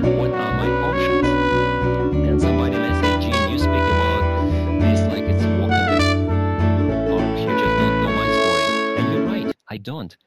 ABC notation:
X:1
M:4/4
L:1/16
Q:"Swing 16ths" 1/4=101
K:Bm
V:1 name="Trumpet"
z2 F2 B2 c2 B6 z2 | z2 G2 B2 c2 B6 z2 | z6 f e d2 A4 z2 | z2 B4 c8 z2 |]
V:2 name="Felt piano"
[B,Dc]6 z2 [B,Dc]6 z2 | [DGe]6 z2 [DGe]6 z2 | [DFe]6 z2 [DFe]6 [CAe]2- | [CAe]4 z4 [CAe]6 z2 |]
V:3 name="Steel-string acoustic guitar"
[B,,F,CDF]2 [F,CDF]2 [B,,F,CDF]2 [F,CDF] [CDF]3 [F,CDF]2 [B,,F,CDF] [CDF] [F,CDF] [CDF] | [E,G,DEB]2 [G,DEB]2 [E,G,DEB]2 [G,DEB] [DEB]3 [G,DEB]2 [E,G,DEB] [DEB] [G,DEB] [DEB] | [F,,E,A,DEA]2 [A,DEA]2 [F,,E,A,DEA]2 [A,DEA] [A,DEA]3 [A,DEA]2 [F,,E,A,DEA] [A,DEA] [A,CEA] [A,CEA] | [A,,E,A,CEA]2 [A,CEA]2 [A,,E,A,CEA]2 [A,CEA] [A,CEA]3 [A,CEA]2 [A,,E,A,CEA] [A,CEA] [A,CEA] [A,CEA] |]
V:4 name="Fingered electric bass" clef=bass
B,,,2 z B,,,4- B,,, B,,,2 B,,,2 B,,,2 D,,2 | E,,2 z E,,4- E,, E,,2 E,,2 E,,2 E,,2 | F,,2 z F,,4- F,, F,,2 F,,2 F,,2 A,,,2- | A,,,2 z A,,,4- A,,, z8 |]